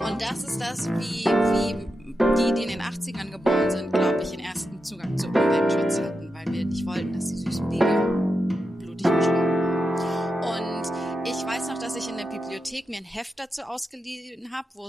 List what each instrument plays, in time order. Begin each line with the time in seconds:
Already playing: upright bass C#2, saxophone section A3 D#4 G4 C5
0.31 upright bass D2
0.47 upright bass C2
0.63 upright bass A1
0.78 upright bass A1
0.95 upright bass F#1
1.11 upright bass D1
1.26 upright bass G1, grand piano G3 A#3 D4 F4 A4
1.73 upright bass D2
2.20 upright bass E2, grand piano G3 A#3 D4 F4 C5
2.67 upright bass F2
3.14 upright bass D2
3.46 grand piano F#3 C4 D4 E4 A4
3.62 upright bass F#2
3.93 grand piano F#3 C4 D4 E4 A4
4.09 upright bass E2
4.55 upright bass D2
5.03 upright bass C2
5.19 upright bass A#1
5.34 upright bass G1, grand piano G3 C4 D4 E4 A#4
5.50 upright bass A#1
5.98 upright bass A1
6.46 upright bass G1
6.96 upright bass F#1
7.46 upright bass E1
7.81 grand piano G#3 C#4 E4 F#4 A#4
7.97 upright bass F#1
8.50 upright bass A#1
9.04 upright bass F1, grand piano F2 F3 E4 G4 A4